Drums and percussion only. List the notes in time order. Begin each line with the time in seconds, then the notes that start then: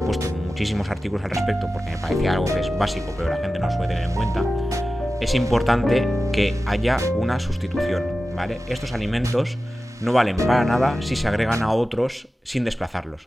0.21 brush sweep, snare, hi-hat pedal
1.33 brush sweep, snare
2.46 brush sweep, snare, hi-hat pedal
3.58 brush sweep
4.71 brush sweep, snare, hi-hat pedal
5.83 brush sweep
6.97 brush sweep, snare, hi-hat pedal
8.11 brush sweep
9.24 brush sweep, snare, hi-hat pedal
10.38 brush sweep, snare
11.51 brush sweep, snare, hi-hat pedal